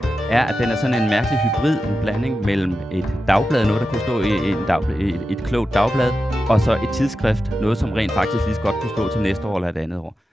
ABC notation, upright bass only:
X:1
M:2/4
L:1/8
Q:1/4=100
K:none
V:1 name="Upright bass" clef=bass
D,,2 A,,,2 | _E,,2 A,,,2 | D,,2 A,,,2 | _E,,2 _B,,,2 |
D,,2 A,,,2 | C,,2 D,,2 | G,,,2 D,,2 | _E,,2 D,,2 |]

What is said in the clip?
er, at den er sådan en mærkelig hybrid, en blanding mellem et dagblad, noget der kunne stå i en dagblad, et, et klogt dagblad, og så et tidsskrift, noget som rent faktisk lige så godt kunne stå til næste år eller et andet år.